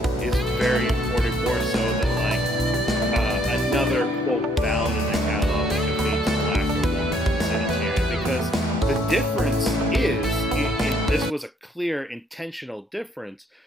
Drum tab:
CC |----------------|----------------|x---------------|----------------|
HH |xxxx-xxxxxxx-xox|xxxx-xxxxxxx----|--xxx-x-x-x-x-ox|x-xxx-x-x-x-x-ox|
TB |----------------|----x-----------|----x-------x---|----x-------x---|
SD |----o-------o---|----o-----------|----o-------o---|----o-------o---|
BD |o-o---o-o-----o-|------o---------|o-----o-------o-|o--o----o-----o-|

CC |----------------|
HH |x-xxx-x-x-x-x-o-|
TB |----x-------x---|
SD |----o-------o---|
BD |------o-------o-|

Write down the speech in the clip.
is very important, more so than like uh, another quote ballad in their catalog, like a Fade to Black or Welcome Home Sanitarium, because the difference is, and this was a clear intentional difference,